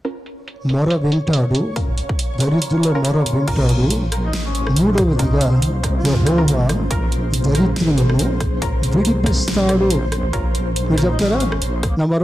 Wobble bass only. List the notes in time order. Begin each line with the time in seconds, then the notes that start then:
3.48 A#1
4.37 A1
4.63 G#1
4.77 A#1
5.41 C2
6.05 C#2
6.69 G#1
6.91 A#1
7.80 A1
8.06 G#1
8.19 A#1
8.83 C2
9.47 A#1
10.33 A#1
11.22 A1
11.48 G#1
11.62 A#1